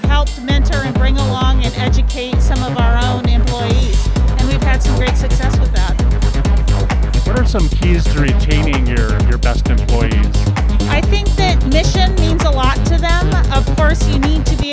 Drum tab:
CC |----------------|----------------|x---------------|----------------|
HH |--o---o---o---o-|--o---o---o---o-|xxoxxxoxxxoxxxox|xxoxxxoxxxoxxxox|
CP |----------------|----------------|------------x---|------------x---|
BD |o---o---o---o---|o---o---o---o---|o---o---o---o---|o---o---o---o---|

CC |----------------|----------------|----------------|----------------|
HH |xxoxxxoxxxoxxxox|xxoxxxoxxxoxxxox|xxoxxxoxxxoxxxox|xxoxxxoxxxoxxxox|
CP |------------x---|------------x---|------------x---|------------x---|
BD |o---o---o---o---|o---o---o---o---|o---o---o---o---|o---o---o---o---|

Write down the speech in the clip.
helped mentor and bring along and educate some of our own employees. And we've had some great success with that. What are some keys to retaining your, your best employees? I think that mission means a lot to them. Of course, you need to be